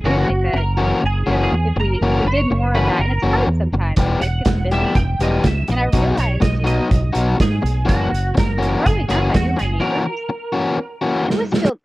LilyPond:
<<
  \new Staff \with { instrumentName = "Clean electric guitar" } { \time 4/4 \key fis \mixolydian \tempo 4 = 123 fis'4 ais'4 gis'8. gis'8. ais'8~ | ais'8 cis''4 b'8 ais'4 r4 | r8 fis''4 e''8 g''8 dis''8 e''8 dis''8~ | dis''8 cis''8 dis''8 dis''4 r8 gis'4 |
fis'4 ais'4 gis'8 gis'8 fis'8 gis'8 | ais'2. r4 | }
  \new Staff \with { instrumentName = "Overdriven electric guitar" } { \time 4/4 \key fis \mixolydian <e ais cis' fis'>8 r4 <e ais cis' fis'>8 r8 <e ais cis' fis'>8 r4 | <e ais cis' fis'>8 r4 <e ais cis' fis'>8 r8 <e ais cis' fis'>8 r4 | <e g b g'>8 r4 <e g b g'>8 r8 <e g b g'>8 r4 | <fis b dis' fis'>8 r4 <fis b dis' fis'>8 r8 <fis b dis' fis'>8 r4 |
<e ais cis' fis'>8 r4 <e ais cis' fis'>8 r8 <e ais cis' fis'>8 r4 | <e ais cis' fis'>8 r4 <e ais cis' fis'>8 r8 <e ais cis' fis'>8 r4 | }
  \new Staff \with { instrumentName = "Fingered electric bass" } { \clef bass \time 4/4 \key fis \mixolydian fis,,8 fis,,8 fis,,4 fis,,8 fis,,8 e,8 fis,,8 | fis,,8 fis,,8 fis,,4 fis,,8 fis,,8 e,8 fis,,8 | e,,8 e,,8 e,,4 e,,8 e,,8 cis,8 ais,,8 | b,,8 b,,8 b,,4 b,,8 b,,8 gis,8 b,,8 |
fis,,8 fis,,8 fis,,4 fis,,8 fis,,8 e,8 fis,,8 | r1 | }
  \new DrumStaff \with { instrumentName = "Drums" } \drummode { \time 4/4 r4 r4 r4 r4 | r4 r4 r4 r4 | <hh bd>8 hh8 <hh bd sn>8 hh8 <hh bd>8 hh8 <hh bd sn>8 hh8 | <hh bd>8 hh8 <hh bd sn>8 hh8 <hh bd>8 hh8 <hh bd sn>8 hh8 |
<hh bd>8 hh8 <hh bd sn>8 hh8 <hh bd>8 hh8 <hh bd sn>8 hh8 | r4 r4 r4 sn8 sn16 sn16 | }
>>